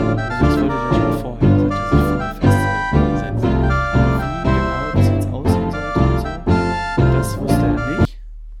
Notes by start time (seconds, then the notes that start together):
Already playing: A1 A2 D3 F3 A3 D4 F4 D5 F5
0.17 E5 G5
0.29 F5 A5
0.40 D2 D3 F3 A3 D4 F4 D5
0.44 F5
0.56 C5 E5
0.69 A#4 D5
0.90 A1 A2 D3 F3 A3 D4 F4
1.41 G1 G2 D3 G3 B3 F4
1.70 D5 F5
1.91 D2 D3 G3 B3 F4
2.20 E5 G5
2.42 G1 G2 D3 G3 B3 F4 B5
2.46 G5
2.92 D2 D3 G3 B3 F4 D5 G5
3.18 A#1
3.25 A1
3.30 A#1
3.37 B1
3.43 C2 C3 F3 A3 C4 F4
3.63 G5
3.69 D5 F5
3.93 C2 C3 F3 A3 C4 F4
4.19 E5 G5
4.43 C2 C3 E3 G3 C4 E4 C5 E5
4.94 G1 G2 C3 E3 G3 C4 E4
5.45 F2 C3 F3 A3 C4 F4
5.73 D5 F5
5.95 C2 C3 F3 A3 C4 F4
6.25 E5 G5
6.47 F2 C3 F3 A3 C4 F4 F5 A5
6.97 C2 C3 F3 A3 C4 F4 F5
7.01 C5
7.23 G#1
7.30 G1
7.36 G#1
7.43 A1
7.47 A#1 A#2 D3 F3 A#3 D4 F4
7.77 D5 F5
7.98 F1 F2 D3 F3 A#3 D4 F4